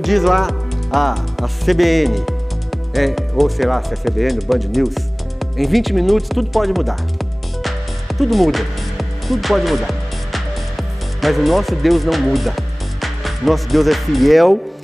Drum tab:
HH |xxxxxxxxxxxxxxxx|xxxxxxxxxxxxxxxx|xxxxxxxxxxxxxxxx|xxxxxxxxxxxxxxxx|
CP |----------------|----------------|----------------|----------------|
BD |o---o---o---o---|o---o---o---o---|o---o---o---o---|o---o---o---o---|

HH |xxoxxxoxxxoxxxox|xxoxxxoxxxoxxxox|xxoxxxoxxxoxxxox|xxoxxxoxxxoxxxox|
CP |----x-------x---|----x-x-----x---|----x-------x---|----x-x-----x---|
BD |o---o---o---o---|o---o---o---o---|o---o---o---o---|o---o-o-o---o---|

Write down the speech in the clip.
diz lá a, a CBN, é, ou sei lá, se é CBN, Band News, em 20 minutos tudo pode mudar. Tudo muda. Tudo pode mudar. Mas o nosso Deus não muda. Nosso Deus é fiel,